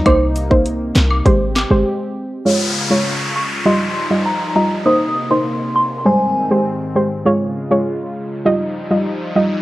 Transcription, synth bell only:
\new Staff \with { instrumentName = "Synth bell" } { \time 4/4 \key aes \major \tempo 4 = 100 r1 | f'''8 r16 des'''8 r16 des'''8 c'''8. r16 bes''16 r16 bes''16 r16 | ees'''8 r16 c'''8 r16 c'''8 aes''8. r4 r16 | r1 | }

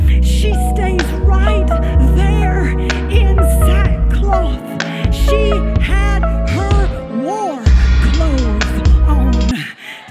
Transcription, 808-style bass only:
\new Staff \with { instrumentName = "808-style bass" } { \clef bass \time 4/4 \key b \major \tempo 4 = 126 b,,2~ b,,8 b,,4. | b,,2 cis,8 b,,8 b,,8 b,,8 | a,,4. r4 a,,4. | a,,4. a,16 a,,16 r2 |
b,,2~ b,,8 b,,4. | }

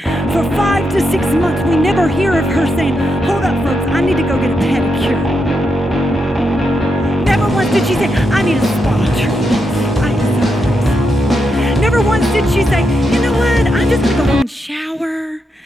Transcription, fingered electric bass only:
\new Staff \with { instrumentName = "Fingered electric bass" } { \clef bass \time 4/4 \key fis \major \tempo 4 = 133 fis,,8 fis,,8 fis,,8 fis,,8 fis,,8 fis,,8 fis,,8 fis,,8 | fis,,8 fis,,8 fis,,8 fis,,8 fis,,8 fis,,8 fis,,8 fis,,8 | fis,,8 fis,,8 fis,,8 fis,,8 fis,,8 fis,,8 fis,,8 fis,,8 | fis,,8 fis,,8 fis,,8 fis,,8 fis,,8 fis,,8 fis,,8 fis,,8 |
gis,,8 gis,,8 gis,,8 gis,,8 gis,,8 gis,,8 gis,,8 gis,,8 | gis,,8 gis,,8 gis,,8 gis,,8 gis,,8 gis,,8 gis,,8 gis,,8 | cis,8 cis,8 cis,8 cis,8 cis,8 cis,8 cis,8 cis,8 | cis,8 cis,8 cis,8 cis,8 cis,8 cis,8 cis,8 cis,8 | }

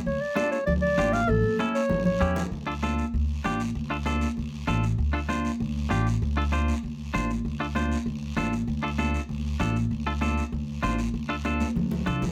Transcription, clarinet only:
\new Staff \with { instrumentName = "Clarinet" } { \time 4/4 \key a \phrygian \tempo 4 = 195 cis''8 d''8 d''8 cis''8 d''8 d''4 f''8 | a'4 r8 cis''4 cis''4 r8 | \key d \minor r1 | r1 |
r1 | r1 | r1 | r1 |
r1 | r1 | }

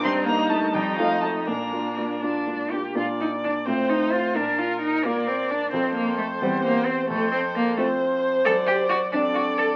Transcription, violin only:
\new Staff \with { instrumentName = "Violin" } { \time 6/8 \key bes \major \tempo 4. = 87 c'''8 bes''8 a''8 g''8 f''8 a''8 | bes''4. r4. | r4. c''4. | bes'2. |
a'4. c''4. | a'4. c''4.~ | \key d \phrygian c''4. a'4. | }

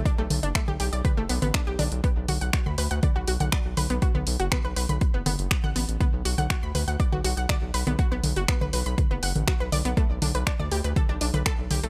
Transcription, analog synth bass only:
\new Staff \with { instrumentName = "Analog synth bass" } { \clef bass \time 4/4 \key b \minor \tempo 4 = 121 r16 b,,16 b,,16 fis,,16 r16 b,,16 b,,16 b,,16 r16 fis,,16 b,,16 a,,16 r16 b,,16 b,,16 b,,16 | r16 b,,16 b,,16 b,,16 r16 d,16 d,16 d,16 r16 b,,16 b,,16 b,,16 r16 b,,16 b,,16 b,,16 | r16 b,,16 b,,16 fis,,16 r16 b,,16 b,,16 b,,16 r16 fis,,16 fis,,16 fis,,16 r16 a,,16 a,,16 a,,16 | r16 b,,16 b,,16 b,,16 r16 d,16 d,16 d,16 r16 b,,16 b,,16 b,,16 r16 b,,16 b,,16 b,,16 |
r16 b,,16 b,,16 fis,,16 r16 b,,16 b,,16 b,,16 r16 fis,,16 fis,,16 a,,16 r16 b,,16 b,,16 b,,16 | r16 b,,16 b,,16 b,,16 r16 d,16 d,16 d,16 r16 b,,16 b,,16 b,,16 r16 b,,16 b,,16 b,,16 | }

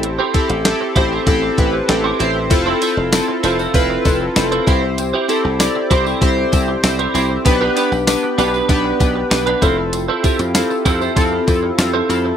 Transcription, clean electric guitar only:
\new Staff \with { instrumentName = "Clean electric guitar" } { \time 4/4 \key f \lydian \tempo 4 = 97 r16 <e' g' c''>16 <e' g' c''>16 r8. <e' g' c''>16 <e' g' c''>16 r4 r16 <e' g' c''>16 <e' g' c''>16 r16 | r16 <e' a' c''>16 <e' a' c''>16 r8. <e' a' c''>16 <e' a' c''>16 r4 r16 <e' a' c''>16 <e' g' c''>16 r16 | r16 <e' g' c''>16 <e' g' c''>16 r8. <e' g' c''>16 <e' g' c''>16 r4 r16 <e' g' c''>16 <e' g' c''>16 r16 | r16 <d' g' b'>16 <d' g' b'>16 r8. <d' g' b'>16 <d' g' b'>16 r4 r16 <d' g' b'>16 <e' a' c''>16 r16 |
r16 <e' a' c''>16 <e' a' c''>16 r8. <e' a' c''>16 <e' a' c''>16 r4 r16 <e' a' c''>16 r8 | }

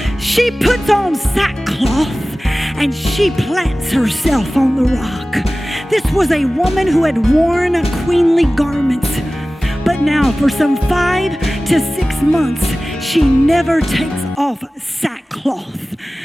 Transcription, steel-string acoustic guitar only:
\new Staff \with { instrumentName = "Steel-string acoustic guitar" } { \time 4/4 \key cis \dorian \tempo 4 = 100 << { r8 cis'8 gis'8 cis'4 e'4. | r8 ais8 fis'8 ais4 dis'4 r8 | b8 gis'8 b4 dis'4 b8 r8 | b8 gis'8 b4 dis'4 b8 r8 |
r8 cis'8 gis'8 cis'4 e'4 cis'8 | r8 ais8 fis'8 ais4 dis'4 r8 | } \\ { cis2 gis,4 b,8 cis8 | dis2 ais,4 fis8 dis8~ | dis4. dis4 fis4 dis8~ | dis4. dis4 fis4 dis8 |
cis2 gis,4 e4 | dis2 ais,4 fis8 fis,8 | } >> }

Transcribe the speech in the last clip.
She puts on sackcloth and she plants herself on the rock. This was a woman who had worn queenly garments. But now, for some five to six months, she never takes off sackcloth.